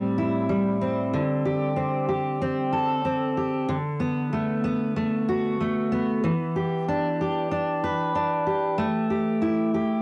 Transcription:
0, 0, Header, 1, 2, 480
1, 0, Start_track
1, 0, Key_signature, 1, "minor"
1, 0, Tempo, 638298
1, 849, Time_signature, 4, 2, 24, 8
1, 7528, End_track
2, 0, Start_track
2, 0, Title_t, "Steel-string acoustic guitar"
2, 0, Program_c, 0, 25
2, 0, Note_on_c, 0, 45, 75
2, 0, Note_on_c, 0, 55, 70
2, 0, Note_on_c, 0, 60, 60
2, 0, Note_on_c, 0, 67, 67
2, 134, Note_on_c, 0, 64, 69
2, 367, Note_off_c, 0, 55, 0
2, 370, Note_on_c, 0, 55, 59
2, 608, Note_off_c, 0, 60, 0
2, 611, Note_on_c, 0, 60, 59
2, 847, Note_off_c, 0, 67, 0
2, 851, Note_off_c, 0, 45, 0
2, 853, Note_on_c, 0, 50, 74
2, 900, Note_off_c, 0, 64, 0
2, 1093, Note_on_c, 0, 67, 60
2, 1322, Note_off_c, 0, 60, 0
2, 1325, Note_on_c, 0, 60, 60
2, 1560, Note_off_c, 0, 67, 0
2, 1569, Note_on_c, 0, 67, 57
2, 1807, Note_off_c, 0, 60, 0
2, 1816, Note_on_c, 0, 60, 66
2, 2049, Note_on_c, 0, 69, 66
2, 2072, Note_off_c, 0, 55, 0
2, 2283, Note_off_c, 0, 60, 0
2, 2292, Note_on_c, 0, 60, 58
2, 2526, Note_off_c, 0, 67, 0
2, 2535, Note_on_c, 0, 67, 57
2, 2768, Note_off_c, 0, 50, 0
2, 2771, Note_on_c, 0, 50, 79
2, 2819, Note_off_c, 0, 60, 0
2, 2821, Note_off_c, 0, 67, 0
2, 3006, Note_on_c, 0, 59, 59
2, 3029, Note_off_c, 0, 69, 0
2, 3254, Note_on_c, 0, 57, 59
2, 3486, Note_off_c, 0, 59, 0
2, 3489, Note_on_c, 0, 59, 60
2, 3723, Note_off_c, 0, 57, 0
2, 3732, Note_on_c, 0, 57, 62
2, 3975, Note_on_c, 0, 66, 69
2, 4206, Note_off_c, 0, 57, 0
2, 4215, Note_on_c, 0, 57, 57
2, 4448, Note_off_c, 0, 59, 0
2, 4451, Note_on_c, 0, 59, 56
2, 4687, Note_off_c, 0, 50, 0
2, 4690, Note_on_c, 0, 52, 73
2, 4741, Note_off_c, 0, 57, 0
2, 4741, Note_off_c, 0, 66, 0
2, 4932, Note_on_c, 0, 67, 55
2, 5174, Note_off_c, 0, 59, 0
2, 5177, Note_on_c, 0, 62, 60
2, 5418, Note_off_c, 0, 67, 0
2, 5421, Note_on_c, 0, 67, 58
2, 5641, Note_off_c, 0, 62, 0
2, 5650, Note_on_c, 0, 62, 59
2, 5893, Note_on_c, 0, 71, 69
2, 6121, Note_off_c, 0, 62, 0
2, 6130, Note_on_c, 0, 62, 58
2, 6363, Note_off_c, 0, 67, 0
2, 6366, Note_on_c, 0, 67, 56
2, 6602, Note_on_c, 0, 57, 73
2, 6658, Note_off_c, 0, 62, 0
2, 6660, Note_off_c, 0, 71, 0
2, 6842, Note_off_c, 0, 67, 0
2, 6845, Note_on_c, 0, 67, 53
2, 7082, Note_on_c, 0, 64, 58
2, 7322, Note_off_c, 0, 52, 0
2, 7323, Note_off_c, 0, 67, 0
2, 7326, Note_on_c, 0, 67, 60
2, 7528, Note_off_c, 0, 57, 0
2, 7528, Note_off_c, 0, 64, 0
2, 7528, Note_off_c, 0, 67, 0
2, 7528, End_track
0, 0, End_of_file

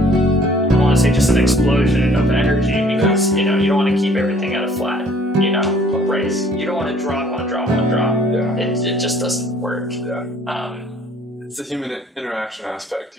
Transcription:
0, 0, Header, 1, 3, 480
1, 0, Start_track
1, 0, Key_signature, 2, "minor"
1, 0, Tempo, 580833
1, 582, Time_signature, 4, 2, 24, 8
1, 10640, End_track
2, 0, Start_track
2, 0, Title_t, "Steel-string acoustic guitar"
2, 0, Program_c, 0, 25
2, 0, Note_on_c, 0, 42, 77
2, 0, Note_on_c, 0, 57, 54
2, 0, Note_on_c, 0, 61, 54
2, 0, Note_on_c, 0, 66, 61
2, 103, Note_off_c, 0, 66, 0
2, 106, Note_on_c, 0, 66, 59
2, 341, Note_off_c, 0, 57, 0
2, 344, Note_on_c, 0, 57, 51
2, 578, Note_on_c, 0, 47, 70
2, 580, Note_off_c, 0, 66, 0
2, 584, Note_on_c, 0, 66, 61
2, 585, Note_off_c, 0, 42, 0
2, 640, Note_off_c, 0, 61, 0
2, 819, Note_on_c, 0, 62, 49
2, 1057, Note_off_c, 0, 66, 0
2, 1061, Note_on_c, 0, 66, 57
2, 1297, Note_off_c, 0, 62, 0
2, 1300, Note_on_c, 0, 62, 53
2, 1537, Note_off_c, 0, 66, 0
2, 1541, Note_on_c, 0, 66, 60
2, 1780, Note_off_c, 0, 57, 0
2, 1784, Note_on_c, 0, 57, 53
2, 2012, Note_off_c, 0, 66, 0
2, 2015, Note_on_c, 0, 66, 58
2, 2246, Note_off_c, 0, 57, 0
2, 2256, Note_on_c, 0, 57, 49
2, 2490, Note_on_c, 0, 55, 70
2, 2494, Note_off_c, 0, 66, 0
2, 2498, Note_on_c, 0, 66, 61
2, 2500, Note_off_c, 0, 47, 0
2, 2556, Note_off_c, 0, 57, 0
2, 2732, Note_off_c, 0, 62, 0
2, 2736, Note_on_c, 0, 62, 47
2, 2971, Note_off_c, 0, 66, 0
2, 2975, Note_on_c, 0, 66, 59
2, 3211, Note_off_c, 0, 62, 0
2, 3214, Note_on_c, 0, 62, 51
2, 3450, Note_off_c, 0, 66, 0
2, 3453, Note_on_c, 0, 66, 56
2, 3698, Note_on_c, 0, 59, 48
2, 3930, Note_off_c, 0, 66, 0
2, 3933, Note_on_c, 0, 66, 53
2, 4175, Note_off_c, 0, 59, 0
2, 4178, Note_on_c, 0, 59, 47
2, 4406, Note_off_c, 0, 55, 0
2, 4416, Note_on_c, 0, 55, 67
2, 4417, Note_off_c, 0, 66, 0
2, 4420, Note_on_c, 0, 66, 59
2, 4657, Note_off_c, 0, 62, 0
2, 4661, Note_on_c, 0, 62, 47
2, 4893, Note_off_c, 0, 66, 0
2, 4896, Note_on_c, 0, 66, 52
2, 5140, Note_off_c, 0, 62, 0
2, 5143, Note_on_c, 0, 62, 47
2, 5378, Note_off_c, 0, 66, 0
2, 5381, Note_on_c, 0, 66, 51
2, 5615, Note_off_c, 0, 59, 0
2, 5618, Note_on_c, 0, 59, 46
2, 5853, Note_off_c, 0, 66, 0
2, 5857, Note_on_c, 0, 66, 52
2, 6092, Note_off_c, 0, 59, 0
2, 6095, Note_on_c, 0, 59, 44
2, 6331, Note_on_c, 0, 47, 63
2, 6340, Note_off_c, 0, 55, 0
2, 6343, Note_on_c, 0, 54, 68
2, 6349, Note_off_c, 0, 59, 0
2, 6353, Note_on_c, 0, 57, 63
2, 6359, Note_off_c, 0, 62, 0
2, 6362, Note_on_c, 0, 62, 67
2, 6370, Note_off_c, 0, 66, 0
2, 6373, Note_on_c, 0, 66, 75
2, 9499, Note_off_c, 0, 47, 0
2, 9505, Note_off_c, 0, 54, 0
2, 9510, Note_off_c, 0, 57, 0
2, 9515, Note_off_c, 0, 62, 0
2, 9520, Note_off_c, 0, 66, 0
2, 10640, End_track
3, 0, Start_track
3, 0, Title_t, "Fretless electric bass"
3, 0, Program_c, 1, 35
3, 0, Note_on_c, 1, 30, 76
3, 310, Note_off_c, 1, 30, 0
3, 581, Note_on_c, 1, 35, 84
3, 896, Note_off_c, 1, 35, 0
3, 969, Note_on_c, 1, 37, 66
3, 1046, Note_off_c, 1, 37, 0
3, 1065, Note_on_c, 1, 35, 86
3, 1260, Note_off_c, 1, 35, 0
3, 1308, Note_on_c, 1, 35, 71
3, 2232, Note_off_c, 1, 35, 0
3, 10640, End_track
0, 0, End_of_file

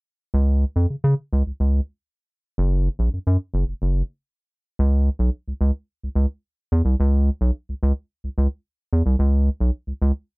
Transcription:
0, 0, Header, 1, 2, 480
1, 0, Start_track
1, 0, Tempo, 555556
1, 303, Time_signature, 4, 2, 24, 8
1, 4142, Tempo, 549954
1, 9013, End_track
2, 0, Start_track
2, 0, Title_t, "Analog synth bass"
2, 0, Program_c, 0, 38
2, 292, Note_on_c, 0, 37, 99
2, 560, Note_off_c, 0, 37, 0
2, 656, Note_on_c, 0, 41, 87
2, 747, Note_off_c, 0, 41, 0
2, 779, Note_on_c, 0, 49, 47
2, 828, Note_off_c, 0, 49, 0
2, 898, Note_on_c, 0, 49, 93
2, 989, Note_off_c, 0, 49, 0
2, 1146, Note_on_c, 0, 37, 91
2, 1234, Note_off_c, 0, 37, 0
2, 1266, Note_on_c, 0, 37, 44
2, 1314, Note_off_c, 0, 37, 0
2, 1383, Note_on_c, 0, 37, 81
2, 1560, Note_off_c, 0, 37, 0
2, 2230, Note_on_c, 0, 30, 112
2, 2492, Note_off_c, 0, 30, 0
2, 2583, Note_on_c, 0, 34, 81
2, 2672, Note_off_c, 0, 34, 0
2, 2707, Note_on_c, 0, 42, 52
2, 2755, Note_off_c, 0, 42, 0
2, 2824, Note_on_c, 0, 42, 90
2, 2912, Note_off_c, 0, 42, 0
2, 3055, Note_on_c, 0, 30, 93
2, 3147, Note_off_c, 0, 30, 0
2, 3178, Note_on_c, 0, 30, 43
2, 3228, Note_off_c, 0, 30, 0
2, 3299, Note_on_c, 0, 30, 85
2, 3476, Note_off_c, 0, 30, 0
2, 4140, Note_on_c, 0, 37, 111
2, 4405, Note_off_c, 0, 37, 0
2, 4490, Note_on_c, 0, 35, 90
2, 4583, Note_off_c, 0, 35, 0
2, 4737, Note_on_c, 0, 37, 55
2, 4787, Note_off_c, 0, 37, 0
2, 4852, Note_on_c, 0, 37, 100
2, 4944, Note_off_c, 0, 37, 0
2, 5225, Note_on_c, 0, 37, 51
2, 5273, Note_off_c, 0, 37, 0
2, 5330, Note_on_c, 0, 37, 97
2, 5423, Note_off_c, 0, 37, 0
2, 5823, Note_on_c, 0, 40, 106
2, 5912, Note_off_c, 0, 40, 0
2, 5936, Note_on_c, 0, 36, 89
2, 6027, Note_off_c, 0, 36, 0
2, 6066, Note_on_c, 0, 37, 114
2, 6328, Note_off_c, 0, 37, 0
2, 6425, Note_on_c, 0, 35, 104
2, 6513, Note_off_c, 0, 35, 0
2, 6671, Note_on_c, 0, 37, 51
2, 6717, Note_off_c, 0, 37, 0
2, 6789, Note_on_c, 0, 37, 108
2, 6875, Note_off_c, 0, 37, 0
2, 7149, Note_on_c, 0, 37, 51
2, 7196, Note_off_c, 0, 37, 0
2, 7269, Note_on_c, 0, 37, 101
2, 7355, Note_off_c, 0, 37, 0
2, 7749, Note_on_c, 0, 40, 98
2, 7835, Note_off_c, 0, 40, 0
2, 7864, Note_on_c, 0, 36, 94
2, 7952, Note_off_c, 0, 36, 0
2, 7981, Note_on_c, 0, 37, 108
2, 8245, Note_off_c, 0, 37, 0
2, 8341, Note_on_c, 0, 35, 92
2, 8430, Note_off_c, 0, 35, 0
2, 8575, Note_on_c, 0, 37, 55
2, 8625, Note_off_c, 0, 37, 0
2, 8700, Note_on_c, 0, 37, 107
2, 8789, Note_off_c, 0, 37, 0
2, 9013, End_track
0, 0, End_of_file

